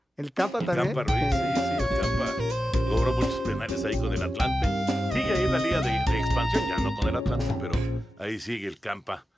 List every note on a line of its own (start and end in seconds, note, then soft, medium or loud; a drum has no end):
0.38 snare medium
0.60 high tom medium
0.72 mid tom medium
0.84 mid tom medium
1.08 1.29 A#1 medium
1.08 1.33 G5 medium
1.08 kick medium
1.08 closed hi-hat medium
1.31 1.74 F2 medium
1.31 1.48 C#4 medium
1.31 1.48 F4 soft
1.31 1.49 G4 soft
1.31 1.49 C5 medium
1.31 1.81 F5 medium
1.31 kick medium
1.31 closed hi-hat soft
1.54 1.80 C#4 medium
1.54 1.80 F4 medium
1.54 1.80 G4 medium
1.54 1.80 C#5 medium
1.54 snare medium
1.54 closed hi-hat medium
1.79 1.90 A#1 medium
1.79 2.03 C#5 medium
1.79 closed hi-hat soft
1.90 2.01 A#1 medium
1.90 2.49 C#4 medium
1.90 2.49 F4 medium
1.90 2.49 G4 medium
1.90 2.49 C#5 medium
2.02 2.13 A#1 medium
2.02 2.41 C#5 medium
2.02 closed hi-hat medium
2.14 2.25 A#2 medium
2.26 muted upright bass stroke soft
2.26 closed hi-hat medium
2.37 2.70 A#1 medium
2.37 2.52 A#4 medium
2.50 2.74 C5 medium
2.50 closed hi-hat medium
2.73 3.27 A#1 medium
2.73 2.82 C#4 medium
2.73 2.82 F4 medium
2.73 2.82 G4 medium
2.73 2.82 A#4 medium
2.73 3.65 C5 medium
2.73 kick medium
2.73 closed hi-hat medium
2.86 3.11 C#4 medium
2.86 3.11 F4 medium
2.86 3.11 G4 medium
2.86 3.11 C5 medium
2.97 kick medium
2.97 closed hi-hat soft
3.21 3.54 C#4 medium
3.21 3.54 F4 medium
3.21 3.55 G4 medium
3.21 3.55 C5 medium
3.21 snare loud
3.21 closed hi-hat medium
3.33 muted upright bass stroke soft
3.45 3.56 G1 medium
3.45 closed hi-hat soft
3.68 3.79 F2 medium
3.68 4.35 C#4 medium
3.68 4.35 F4 medium
3.68 4.35 G4 medium
3.68 4.17 C#5 medium
3.68 closed hi-hat medium
3.81 muted upright bass stroke soft
3.92 4.14 A#1 medium
3.92 4.04 G5 medium
3.92 closed hi-hat medium
4.06 4.16 F5 medium
4.16 4.27 F2 medium
4.16 4.39 C#5 medium
4.16 closed hi-hat soft
4.40 4.61 C2 medium
4.40 4.64 G5 medium
4.40 kick medium
4.40 closed hi-hat medium
4.63 5.06 G2 medium
4.63 4.81 C4 medium
4.63 4.81 D#4 medium
4.63 4.81 G4 medium
4.63 4.81 A#4 medium
4.63 5.12 F5 medium
4.63 kick medium
4.63 closed hi-hat soft
4.87 5.12 C4 medium
4.87 5.13 D#4 medium
4.87 5.13 G4 medium
4.87 5.13 C5 medium
4.87 snare medium
4.87 closed hi-hat medium
5.11 5.22 C2 medium
5.11 5.84 D#5 medium
5.11 closed hi-hat soft
5.23 5.34 C2 medium
5.23 5.81 C4 medium
5.23 5.81 D#4 medium
5.23 5.82 G4 medium
5.23 5.82 C5 medium
5.35 5.46 C2 medium
5.35 closed hi-hat medium
5.47 5.58 C3 medium
5.59 muted upright bass stroke soft
5.59 closed hi-hat medium
5.71 6.03 C2 medium
5.83 6.07 G5 medium
5.83 snare soft
5.83 closed hi-hat medium
6.07 6.60 A#1 medium
6.07 6.15 C#4 medium
6.07 6.15 F4 medium
6.07 6.15 G#4 medium
6.07 6.15 C5 medium
6.07 7.22 A#5 loud
6.07 kick medium
6.07 closed hi-hat medium
6.18 6.43 C#4 medium
6.18 6.43 F4 medium
6.18 6.43 G#4 medium
6.18 6.44 D#5 medium
6.30 kick medium
6.30 closed hi-hat medium
6.54 6.88 C#4 medium
6.54 6.88 F4 medium
6.54 6.88 G#4 medium
6.54 6.88 A#4 medium
6.54 snare medium
6.54 closed hi-hat medium
6.66 muted upright bass stroke soft
6.78 6.88 G#1 medium
6.78 kick medium
6.78 closed hi-hat medium
7.02 7.12 F2 medium
7.02 7.68 C#4 medium
7.02 7.68 F4 medium
7.02 7.68 G#4 medium
7.02 7.68 C#5 medium
7.02 kick loud
7.02 high tom medium
7.13 muted upright bass stroke soft
7.26 7.47 A#1 medium
7.26 7.49 F5 medium
7.26 mid tom medium
7.39 snare medium
7.49 7.60 F2 medium
7.49 7.72 G5 medium
7.49 floor tom medium
7.73 7.96 A#1 medium
7.73 7.96 C#4 medium
7.73 7.95 F4 medium
7.73 7.96 G#4 medium
7.73 7.96 C5 medium
7.73 kick medium
7.73 crash medium